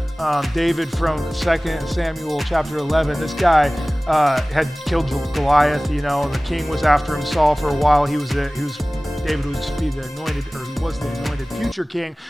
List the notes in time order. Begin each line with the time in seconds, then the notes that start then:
Already playing: C5 C6
0.08 closed hi-hat, tambourine
0.19 open hi-hat, high conga
0.33 closed hi-hat, tambourine
0.43 kick, clap, closed hi-hat, tambourine
0.56 closed hi-hat, tambourine
0.68 open hi-hat, high conga
0.82 closed hi-hat, tambourine
0.93 F1 A3 D4 F4 C5, kick, closed hi-hat, tambourine
1.06 closed hi-hat, tambourine, high conga
1.17 F1 A3 D4 F4 C5, open hi-hat
1.31 kick, closed hi-hat, tambourine
1.42 kick, clap, closed hi-hat, tambourine, high conga
1.56 closed hi-hat, tambourine
1.67 F1 A3 D4 F4 C5, open hi-hat
1.80 F1 A3 D4 F4 C5, closed hi-hat, tambourine, high conga
1.91 kick, closed hi-hat, tambourine
2.04 closed hi-hat, tambourine
2.16 open hi-hat, high conga
2.29 closed hi-hat, tambourine
2.40 kick, clap, closed hi-hat, tambourine
2.53 closed hi-hat, tambourine
2.65 open hi-hat, high conga
2.79 closed hi-hat, tambourine
2.90 A#1 A#2 A#3 C#4 F4 C#5, kick, closed hi-hat, tambourine
3.03 closed hi-hat, tambourine, high conga
3.14 A#1 A#2 A#3 C#4 F4 C#5, open hi-hat
3.28 closed hi-hat, tambourine
3.38 kick, clap, closed hi-hat, tambourine, high conga
3.52 closed hi-hat, tambourine
3.63 A#1 A#2 A#3 C#4 F4 C#5, open hi-hat
3.77 A#1 A#2 A#3 C#4 F4 C#5, closed hi-hat, tambourine, high conga
3.88 kick, closed hi-hat, tambourine
4.02 closed hi-hat, tambourine
4.12 open hi-hat, high conga
4.26 closed hi-hat, tambourine
4.37 kick, clap, closed hi-hat
4.51 closed hi-hat, tambourine
4.62 open hi-hat, high conga
4.75 closed hi-hat, tambourine
4.86 C2 C3 A#3 E4 G4 C5, kick, closed hi-hat, tambourine
5.00 closed hi-hat, tambourine, high conga
5.11 C2 C3 A#3 E4 G4 C5, open hi-hat
5.25 kick, closed hi-hat, tambourine
5.35 kick, clap, closed hi-hat, tambourine, high conga
5.49 closed hi-hat, tambourine
5.60 C2 C3 A#3 E4 G4 C5, open hi-hat
5.74 C2 C3 A#3 E4 G4 C5, closed hi-hat, tambourine, high conga
5.85 kick, closed hi-hat, tambourine
5.97 closed hi-hat, tambourine
6.09 open hi-hat, high conga
6.22 C2 C3 A#3 E4 G4 D5, clap, closed hi-hat, tambourine
6.33 kick, clap, closed hi-hat, tambourine
6.48 C2 C3 A#3 E4 G4 A#4, closed hi-hat, tambourine
6.59 open hi-hat, high conga
6.72 C2 A#3 E4 G4 C5, closed hi-hat, tambourine
6.83 F1 A3 D4 F4 C5, kick, closed hi-hat, tambourine
6.96 closed hi-hat, tambourine, high conga
7.08 F1 A3 D4 F4 C5, open hi-hat
7.21 closed hi-hat, tambourine
7.32 kick, clap, closed hi-hat, tambourine, high conga
7.46 closed hi-hat, tambourine
7.57 F1 A3 D4 F4 C5, open hi-hat
7.70 F1 A3 D4 F4 C5, closed hi-hat, tambourine, high conga
7.81 kick, closed hi-hat, tambourine
7.94 closed hi-hat, tambourine
8.06 open hi-hat, high conga
8.20 closed hi-hat, tambourine
8.30 kick, clap, closed hi-hat, tambourine
8.44 closed hi-hat, tambourine
8.55 open hi-hat, high conga
8.68 closed hi-hat, tambourine
8.80 F1 A3 D4 F4 C5, kick, closed hi-hat, tambourine
8.93 closed hi-hat, tambourine, high conga
9.04 F1 A3 D4 F4 C5, open hi-hat
9.18 kick, closed hi-hat, tambourine
9.28 kick, clap, closed hi-hat, tambourine, high conga
9.42 closed hi-hat, tambourine
9.54 F1 A3 D4 F4 C5, open hi-hat
9.67 F1 A3 D4 F4 C5, closed hi-hat, tambourine, high conga
9.78 kick, closed hi-hat, tambourine
9.91 closed hi-hat, tambourine
10.03 open hi-hat, high conga
10.16 closed hi-hat, tambourine
10.27 kick, clap, closed hi-hat, tambourine
10.41 closed hi-hat, tambourine
10.52 open hi-hat, high conga
10.65 closed hi-hat, tambourine
10.76 A#1 A#2 A#3 C#4 F4 C#5, kick, closed hi-hat, tambourine
10.90 closed hi-hat, tambourine, high conga
11.01 A#1 A#2 A#3 C#4 F4 C#5, open hi-hat
11.15 closed hi-hat, tambourine
11.25 kick, clap, closed hi-hat, tambourine, high conga
11.39 closed hi-hat, tambourine
11.50 A#1 A#2 A#3 C#4 F4 C#5, open hi-hat
11.63 A#1 A#2 A#3 C#4 F4 C#5, closed hi-hat, tambourine, high conga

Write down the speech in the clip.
Um, David from 2 Samuel chapter 11. This guy uh, had killed Goliath, you know, the king was after him, Saul, for a while. He was, a, he was David was to be the anointed, or he was the anointed future king.